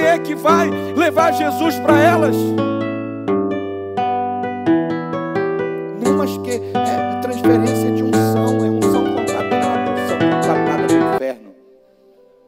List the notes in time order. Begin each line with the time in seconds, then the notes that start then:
Already playing: E3 B3 E4 G4 C#5
0.02 B4
0.49 G2
0.72 D5
1.18 B3
1.65 B4
1.88 A2
2.11 A4
2.58 C#4
2.81 E5
3.28 G2
3.51 D5
3.97 B3
4.43 B4
4.66 E3
4.90 E4
5.13 C#5
5.35 G4
5.59 B4
6.05 G2, shaker
6.17 shaker
6.51 shaker
6.75 B3
6.86 shaker
6.98 D5
7.32 shaker
7.44 A2
7.66 D5, shaker
8.13 A2, shaker
8.36 C#5
8.47 shaker
8.59 shaker
8.82 G2, shaker
8.94 G5, shaker
9.05 F#5
9.17 E5
9.28 D5, shaker
9.40 E5
9.51 B3 D5
9.62 C#5, shaker
9.75 B4
9.86 C#5
9.97 D5
10.08 E5, shaker
10.20 E3 F#5
10.31 F#4
10.42 G4, shaker
10.55 A4
10.66 B4
10.78 G4
10.89 E3 E4, shaker
11.01 F#4
11.12 G4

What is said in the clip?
é que vai levar Jesus para elas? Não, mas que é, é transferência de unção, é unção contaminada, unção contaminada do inferno.